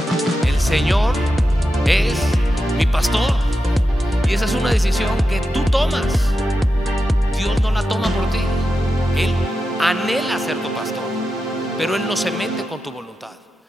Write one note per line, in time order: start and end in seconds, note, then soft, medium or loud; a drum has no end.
0.00 0.41 D3 medium
0.00 0.39 G3 medium
0.00 0.41 A#3 medium
0.00 0.41 G4 loud
0.07 0.28 D4 medium
0.07 0.28 G4 medium
0.07 0.28 A4 medium
0.07 snare loud
0.07 closed hi-hat soft
0.07 shaker soft
0.19 open hi-hat loud
0.19 ride medium
0.19 shaker medium
0.27 0.41 D4 medium
0.27 0.41 G4 medium
0.27 0.41 A#4 medium
0.27 snare loud
0.27 closed hi-hat medium
0.31 shaker soft
0.42 0.64 D2 medium
0.42 1.11 F3 loud
0.42 1.11 A3 medium
0.42 0.58 D4 medium
0.42 1.12 D4 medium
0.42 0.58 F4 medium
0.42 4.20 F4 medium
0.42 1.12 F4 loud
0.42 0.58 A4 medium
0.42 2.32 A4 medium
0.42 4.20 D5 medium
0.42 2.32 A5 medium
0.42 kick loud
0.42 closed hi-hat medium
0.42 crash medium
0.42 impact medium
0.55 closed hi-hat soft
0.67 1.00 D2 loud
0.67 0.90 D4 medium
0.67 0.90 F4 medium
0.67 0.90 G4 medium
0.67 closed hi-hat medium
0.79 closed hi-hat medium
0.91 kick loud
0.91 closed hi-hat medium
1.02 1.36 D2 medium
1.02 1.26 D4 medium
1.02 1.26 F4 medium
1.02 1.26 A4 medium
1.13 2.30 F3 medium
1.13 2.30 A3 medium
1.13 2.31 D4 medium
1.13 2.31 F4 medium
1.13 closed hi-hat medium
1.26 closed hi-hat soft
1.38 1.72 D2 medium
1.38 1.62 D4 medium
1.38 1.62 F4 medium
1.38 1.62 A4 loud
1.38 kick loud
1.38 closed hi-hat medium
1.50 closed hi-hat soft
1.62 closed hi-hat medium
1.74 1.95 D2 medium
1.74 1.89 D4 medium
1.74 1.89 F4 medium
1.74 1.89 C5 medium
1.74 closed hi-hat medium
1.86 kick loud
1.86 closed hi-hat medium
1.98 2.19 D2 medium
1.98 2.19 D4 medium
1.98 2.19 F4 medium
1.98 2.19 G4 medium
2.10 closed hi-hat medium
2.22 2.31 D2 loud
2.22 2.32 D4 medium
2.22 2.32 F4 medium
2.22 2.32 A4 medium
2.22 closed hi-hat medium
2.32 2.55 A#1 medium
2.32 3.01 F3 loud
2.32 3.02 A#3 medium
2.32 2.48 D4 medium
2.32 3.02 D4 medium
2.32 2.48 F4 medium
2.32 3.03 F4 loud
2.32 2.48 A#4 medium
2.32 4.22 A#4 medium
2.32 4.22 A#5 medium
2.32 kick loud
2.32 closed hi-hat medium
2.45 closed hi-hat soft
2.57 2.91 A#1 loud
2.57 2.81 D4 medium
2.57 2.81 F4 medium
2.57 2.81 G4 medium
2.57 closed hi-hat medium
2.69 closed hi-hat soft
2.81 kick loud
2.81 closed hi-hat medium
2.93 3.26 A#1 medium
2.93 3.16 D4 medium
2.93 3.16 F4 medium
2.93 3.16 A#4 medium
3.04 4.21 F3 medium
3.04 4.21 A#3 medium
3.04 4.21 D4 medium
3.04 4.22 F4 medium
3.04 closed hi-hat medium
3.17 closed hi-hat soft
3.29 3.62 A#1 medium
3.29 3.52 D4 medium
3.29 3.52 F4 medium
3.29 3.52 A#4 medium
3.29 kick loud
3.29 closed hi-hat medium
3.41 closed hi-hat soft
3.53 closed hi-hat medium
3.64 3.86 A#1 medium
3.64 3.79 D4 medium
3.64 3.79 F4 medium
3.64 3.79 C5 medium
3.64 closed hi-hat soft
3.76 kick loud
3.76 closed hi-hat medium
3.88 4.10 A#1 medium
3.88 4.09 D4 medium
3.88 4.09 F4 medium
3.88 4.09 G4 medium
4.00 closed hi-hat medium
4.12 4.22 A#1 medium
4.12 4.22 D4 medium
4.12 4.22 F4 medium
4.12 4.22 A#4 medium
4.12 closed hi-hat soft
4.23 4.45 F1 loud
4.23 4.92 G3 medium
4.23 4.92 A3 medium
4.23 4.39 A3 medium
4.23 4.39 C4 medium
4.23 4.93 C4 medium
4.23 4.39 F4 medium
4.23 4.93 F4 loud
4.23 4.39 G4 medium
4.23 8.01 G4 medium
4.23 4.39 C5 medium
4.23 6.13 C5 medium
4.23 6.13 F5 medium
4.23 6.13 A5 medium
4.23 kick loud
4.23 closed hi-hat medium
4.36 closed hi-hat soft
4.48 4.81 F1 loud
4.48 4.71 A3 medium
4.48 4.71 C4 medium
4.48 4.71 F4 medium
4.48 4.71 G4 medium
4.48 4.71 A4 medium
4.48 closed hi-hat medium
4.60 closed hi-hat soft
4.72 kick loud
4.72 closed hi-hat medium
4.83 5.17 F1 medium
4.83 5.07 A3 medium
4.83 5.07 C4 medium
4.83 5.07 F4 medium
4.83 5.07 G4 medium
4.83 5.07 C5 medium
4.94 6.11 G3 medium
4.94 6.11 A3 medium
4.94 6.12 C4 medium
4.94 6.12 F4 medium
4.94 closed hi-hat medium
5.07 closed hi-hat soft
5.19 5.53 F1 medium
5.19 5.43 A3 medium
5.19 5.43 C4 medium
5.19 5.43 F4 medium
5.19 5.43 G4 medium
5.19 5.43 C5 medium
5.19 kick loud
5.19 closed hi-hat medium
5.31 closed hi-hat soft
5.43 closed hi-hat medium
5.55 5.76 F1 medium
5.55 5.70 A3 medium
5.55 5.70 C4 medium
5.55 5.70 F4 medium
5.55 5.70 G4 medium
5.55 5.70 D5 medium
5.55 closed hi-hat soft
5.67 kick loud
5.67 closed hi-hat medium
5.79 6.00 F2 medium
5.79 6.00 A3 medium
5.79 6.00 C4 medium
5.79 6.00 F4 medium
5.79 6.00 G4 medium
5.79 6.00 A4 medium
5.91 closed hi-hat medium
6.03 6.12 F1 medium
6.03 6.13 A3 medium
6.03 6.13 C4 medium
6.03 6.13 F4 medium
6.03 6.13 G4 medium
6.03 6.13 C5 medium
6.03 closed hi-hat soft
6.13 6.36 G1 medium
6.13 6.82 G3 medium
6.13 6.83 A#3 medium
6.13 6.29 D4 medium
6.13 6.83 D4 medium
6.13 6.29 G4 medium
6.13 6.84 G4 loud
6.13 6.29 A#4 medium
6.13 8.03 A#4 medium
6.13 8.03 D5 medium
6.13 8.03 A#5 medium
6.13 kick loud
6.13 closed hi-hat medium
6.26 closed hi-hat soft
6.38 6.72 G1 medium
6.38 6.62 D4 medium
6.38 6.62 G4 medium
6.38 6.62 A4 medium
6.38 closed hi-hat medium
6.50 closed hi-hat soft
6.62 kick loud
6.62 closed hi-hat medium
6.74 7.07 G1 medium
6.74 6.97 D4 medium
6.74 6.97 G4 medium
6.74 6.97 A#4 medium
6.85 8.01 G3 medium
6.85 8.02 A#3 medium
6.85 8.02 D4 medium
6.85 8.03 G4 medium
6.85 closed hi-hat medium
6.98 closed hi-hat soft
7.10 7.43 G1 loud
7.10 7.33 D4 medium
7.10 7.33 G4 medium
7.10 7.33 A#4 medium
7.10 kick loud
7.10 closed hi-hat medium
7.22 closed hi-hat soft
7.33 closed hi-hat medium
7.45 7.67 G1 medium
7.45 7.66 D4 medium
7.45 7.66 G4 medium
7.45 7.66 C5 medium
7.45 closed hi-hat soft
7.57 kick loud
7.57 closed hi-hat medium
7.69 8.03 G2 medium
7.69 8.02 D4 medium
7.69 8.02 G4 medium
7.69 8.02 A#4 loud
7.81 closed hi-hat medium
7.93 closed hi-hat soft
8.03 9.44 F1 loud
8.03 12.95 G3 medium
8.03 12.96 A3 medium
8.03 12.62 A3 medium
8.03 12.62 C4 medium
8.03 12.97 C4 medium
8.03 12.62 F4 medium
8.03 12.98 F4 medium
8.03 12.62 G4 medium
8.03 12.62 A4 medium
8.03 12.62 C5 medium
8.03 12.62 G5 medium
8.03 snare loud
8.03 clap medium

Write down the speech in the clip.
El Señor es mi pastor. Y esa es una decisión que tú tomas. Dios no la toma por ti. Él anhela ser tu pastor, pero Él no se mete con tu voluntad.